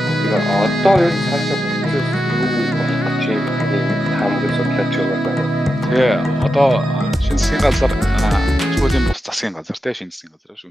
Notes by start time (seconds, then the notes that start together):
Already playing: B2 F#3 G#3 D#4 B4 D#5
0.07 D#3
0.25 darbuka ka
0.37 G#3 G#4
0.53 D#3, darbuka tek
0.66 B3
0.95 D#3 G#4, darbuka dum
1.12 D#4, darbuka ka, darbuka tek
1.71 darbuka ka
1.84 D#3 E4
2.00 darbuka tek
2.13 G#3 F#4
2.30 D#3
2.43 B3 C#4 D#5
2.60 darbuka ka
2.72 D#3 E4
2.89 C#4
3.02 F#4
3.25 F#4
3.31 E4
3.47 darbuka ka, darbuka tek
3.60 D#3
3.90 G#3
4.06 D#3, darbuka ka
4.19 B3
4.49 D#3, darbuka ka
4.65 C#4
4.78 B3
4.95 darbuka ka
5.25 darbuka tek
5.37 D#3
5.66 G#3, darbuka dum
5.82 D#3, darbuka ka, darbuka tek
5.96 B3
6.25 D#3
6.42 D#3, darbuka ka, darbuka dum
6.71 D#3, darbuka tek
7.01 G#3
7.13 F#1 E3 A3 C#4 F#4 F#5, kick, open hi-hat, shaker
7.30 darbuka ka, shaker
7.43 E4, shaker
7.59 F#1, open hi-hat, darbuka tek, shaker
7.72 E3, kick, clap, open hi-hat, shaker
7.90 shaker
8.01 F#1 A3 F#4, shaker
8.18 E3, open hi-hat, darbuka tek, shaker
8.31 C#4 A4, kick, open hi-hat, shaker
8.47 C#2, shaker
8.60 E3 G#4, clap, shaker
8.77 F#1 E4, open hi-hat, shaker
8.90 F#4, kick, open hi-hat, shaker
9.06 F#1, darbuka tek, shaker